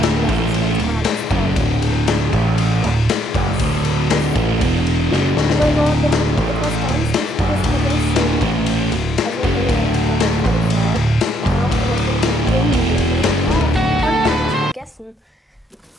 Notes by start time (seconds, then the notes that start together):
Already playing: D1 D2 A2 D3
0.03 snare, ride
0.29 A1 A2 E3 A3, kick, ride
0.54 ride
0.79 D1 D2 A2, ride
1.04 snare, ride
1.30 F#1 F#2 C#3 F#3, kick, ride
1.56 D1 D2 A2 D3, kick, ride
1.82 ride
2.07 snare, ride
2.32 A1 A2 E3 A3, kick, ride
2.58 ride
2.84 D1 D2 A2, ride
3.09 snare, ride
3.34 F#1 F#2 C#3 F#3, kick, ride
3.59 D1 D2 A2 D3, kick, ride
3.85 ride
4.10 snare, ride
4.35 A1 A2 E3 A3, kick, ride
4.61 E1 E2 B2 E3, kick, ride
4.87 ride
5.11 F#1 F#2 C#3 F#3, snare
5.36 D1 D2 A2 D3, snare
5.50 snare
5.61 D1 D2 A2 D3, kick, ride
5.86 ride
6.12 snare, ride
6.38 A1 A2 E3 A3, kick, ride
6.63 ride
6.88 D1 D2 A2, ride
7.14 snare, ride
7.39 F#1 F#2 C#3 F#3, kick, ride
7.64 D1 D2 A2 D3, kick, ride
7.90 ride
8.16 snare, ride
8.41 A1 A2 E3 A3, kick, ride
8.66 ride
8.92 D1 D2 A2, ride
9.18 snare, ride
9.43 F#1 F#2 C#3 F#3, kick, ride
9.69 D1 D2 A2 D3, kick, ride
9.94 ride
10.20 snare, ride
10.44 A1 A2 E3 A3, kick, ride
10.70 ride
10.94 D1 D2 A2, ride
11.21 snare, ride
11.44 F#1 F#2 C#3 F#3, kick, ride
11.70 D1 D2 A2 D3, kick, ride
11.97 ride
12.22 snare, ride
12.45 A1 A2 E3 A3, kick, ride
12.71 E1 E2 B2 E3, kick, ride
12.98 ride
13.22 F#1 F#2 C#3 F#3, snare, ride
13.48 D1 D2 A2 D3, snare
13.61 floor tom
13.73 D1 D2 A2 D3 F#4, kick, open hi-hat
13.99 A2 D3, kick, open hi-hat
14.03 A4
14.25 D1 D2 A2 D3 B4, snare, open hi-hat
14.50 D2 A2 D3, open hi-hat
14.54 C5